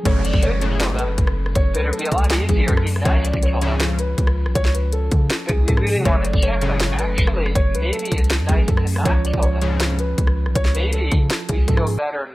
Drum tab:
HH |x-----x-----x-----x-----x-----x-----x-----------|x-----x-----x-x-x-x-x-x-x-----x-----x-----o-----|x-----x-----x-----x-----x-----x-----x-----------|x-----x-----x-----x-----x-----x-----x-----o-----|
SD |------------------------o--------------r-----r--|------------------------o--------------r-----r--|------------------------o--------------r-----r--|---o--------------------o--------------r--------|
BD |o--------o--------------------------o-----------|o-----------------o-----------o-----o-----------|o--------o--------------------------o-----------|o-----------------o-----------o-----o-----------|

HH |x-----x-----x-----x-----x-----x-----x-----------|x-----x-----x-x-x-x-x-x-x-----x-----x-----o-----|x-----x-----x-----x-----x-----x-----x-----------|x-----x-----x-----x-----x-----x-----x-----o-----|
SD |------------------------o--------------r-----r--|------------------------o--------------r-----r--|------------------------o--------------r-----r--|---o--------------------o--------------r--------|
BD |o--------o--------------------------o-----------|o-----------------o-----------o-----o-----------|o--------o--------------------------o-----------|o-----------------o-----------o-----o-----------|